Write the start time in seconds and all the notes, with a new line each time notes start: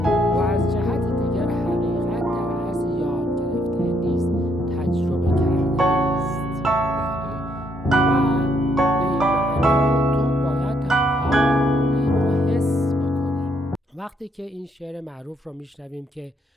0.04 A#1 G#4 E5 G#5
0.32 F2
0.59 F3
0.85 A#3
1.10 C4
1.39 D4
1.67 F4
1.95 D4
2.21 F4 F5 A#5
2.26 C6 D6
2.47 D4
2.74 F4
3.00 D4
3.27 C4
3.52 A#3
3.79 F3
4.06 F2
4.33 F3
4.59 F2
4.87 F3
5.12 F2
5.26 A1 C#3 C#4
5.31 E4 F#4
5.79 C#5 F#5 A5 C#6
6.65 E5 A5 C#6 E6
7.85 A1 C#3 C#4
7.89 E4 F#4 F#5 B5 D6 F#6
8.77 C#5 F#5 A5 C#6
9.20 D5 G5 B5 D6
9.56 C#2 C#3 B3
9.61 E4 G#4 E5 G#5 C#6 E6
10.90 F#5 B5 D6 F#6
11.24 C#2 C#3 B3
11.30 E4 G#4 G#5 D6 F#6 G#6
12.07 F#2 C#3 B3
12.12 E4 A4